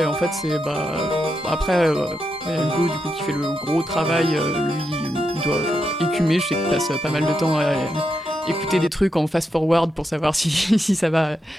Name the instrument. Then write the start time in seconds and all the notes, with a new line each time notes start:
harpsichord
Already playing: D#4
0.00 D#5
0.13 G4
0.24 G3
0.36 C6
0.50 D#5
0.64 C6
0.75 G4
0.86 C6
0.95 G3 D#5
1.10 D#3 D#5
1.24 C4 G4
1.36 C6
1.45 D#4 D#5
1.61 G4
1.72 D#4
1.85 C6
1.95 D#5
2.07 C6
2.20 G4
2.32 C6
2.41 C4
2.45 D#5
2.57 C3 D#5
2.70 G3 G4
2.81 C6
2.88 D#4 D#5
3.05 G4
3.19 G3
3.31 C6
3.43 D#5
3.56 C6
3.67 G4
3.80 C6
3.89 G3 D#5
4.04 C3 D5
4.15 C4 F4
4.25 G#5
4.36 D4 D5
4.54 F4
4.69 C4
4.79 G#5
4.92 D5
5.05 G#5
5.15 F4
5.29 G#5
5.36 C4 D5
5.52 G#2 D5
5.64 G#3 F4
5.74 C6
5.82 D4
5.86 D5
6.00 F4
6.13 G#3
6.27 C6
6.39 D5
6.52 G2 D5
6.64 F4
6.69 D4
6.79 B5
6.93 D5
7.07 C3 C5
7.21 D#4
7.26 G3
7.34 C6
7.44 C4 C5
7.60 D#4
7.74 G3
7.87 C6
7.95 D#4
7.99 C5
8.11 C6
8.26 D#4
8.30 D#4
8.42 C6
8.50 G3
8.54 C5
8.67 D#3 A#4
8.80 D#4